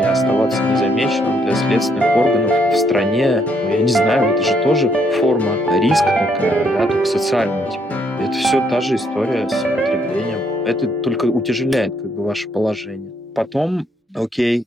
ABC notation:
X:1
M:4/4
L:1/16
Q:1/4=121
K:Ddor
V:1 name="Electric slide guitar"
e12 z4 | f2 d2 f4 d2 z6 | f2 d2 f4 d2 z4 a2 | ^g =g f d A ^G =G F G4 z4 |
z4 g8 d d d2 | z16 | z16 |]
V:2 name="Steel-string acoustic guitar"
[C,G,CEG]2 [CEG]2 [C,G,CEG]2 [CEG]2 [G,CEG]2 [CEG]2 [C,G,CEG]2 [CEG]2 | [D,F,DFA]2 [DFA]2 [D,F,DFA]2 [DFA]2 [F,DFA]2 [DFA]2 [D,F,DFA]2 [DFA]2 | [D,F,DFA]2 [DFA]2 [D,F,DFA]2 [DFA]2 [F,DFA]2 [DFA]2 [D,F,DFA]2 [DFA]2 | [G,,D,G,B,DG]2 [G,B,DG]2 [G,,D,G,B,DG]2 [G,B,DG]2 [G,B,DG]2 [G,B,DG]2 [G,,D,G,B,DG]2 [G,B,DG]2 |
[C,G,CEG]2 [CEG]2 [C,G,CEG]2 [CEG]2 [G,CEG]2 [CEG]2 [C,G,CEG]2 [CEG]2 | [D,F,DFA]16- | [D,F,DFA]16 |]